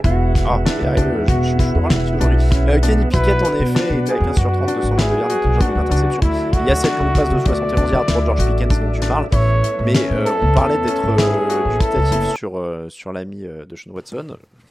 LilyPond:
<<
  \new Staff \with { instrumentName = "Trumpet" } { \time 5/4 \key b \dorian \tempo 4 = 97 r1 r4 | b'4 r8 gis'8 fis'4 gis'4 fis'4 | e'8 fis'4. d''2~ d''8 r8 | cis''4 r8 a'4. gis'4 a'4 | }
  \new Staff \with { instrumentName = "Clean electric guitar" } { \time 5/4 \key b \dorian fis'4 e'4 fis'4 e'4 cis'8 b8 | r1 r4 | r1 r4 | r1 r4 | }
  \new Staff \with { instrumentName = "Grand piano" } { \time 5/4 \key b \dorian e'4 d'8 d'8 fis'8 e'4 d'8 e'8 d'8 | e'4 d'4 fis'8 d'8 e'8 fis'8 d'8 d'8 | e'4 d'4 fis'8 d'8 e'8 fis'8 d'8 d'8 | e'4 cis'4 e'8 cis'8 e'8 fis'8 e'8 e'8 | }
  \new Staff \with { instrumentName = "Tonewheel organ" } { \time 5/4 \key b \dorian <gis b e' fis'>1~ <gis b e' fis'>4 | <fis b d' fis'>1~ <fis b d' fis'>4 | <fis a d' e'>1~ <fis a d' e'>4 | <a b cis' e'>1~ <a b cis' e'>4 | }
  \new Staff \with { instrumentName = "Upright bass" } { \clef bass \time 5/4 \key b \dorian e,,8. e,,16 r16 cis,8 e,16 e,,8. e,16 e,,8 b,,4. | b,,8 r16 b,16 r16 b,16 r16 e,16 fis,8 r16 gis,,8 r8 b,,16 r16 d,16 cis,16 r16 | d,8. d,16 r16 cis,8 d16 d,8. d16 d,8 a,,4. | a,,8 r16 a,16 r16 a,16 r16 cis,16 e,8 r16 gis,,8 r8 a,,16 r16 cis,16 fis,,16 r16 | }
  \new DrumStaff \with { instrumentName = "Drums" } \drummode { \time 5/4 <hh bd>8 <hh bd sn>8 <hh sn>8 <hh bd>8 <hh bd>8 <hh bd>8 <hh sn>8 hh8 <hh bd sn>8 hh8 | <hh bd>8 hh8 <hh sn>8 hh8 <hh bd>8 hh8 <hh sn>8 hh8 <hh bd>8 hh8 | <hh bd>8 <hh bd>8 <hh sn>8 <hh bd sn>8 <hh bd>8 <hh bd>8 <hh sn>8 hh8 <hh bd>8 <hh sn>8 | <hh bd>8 hh8 <hh sn>8 hh8 <hh bd>8 hh8 <hh sn>8 hh8 <hh bd>8 hh8 | }
>>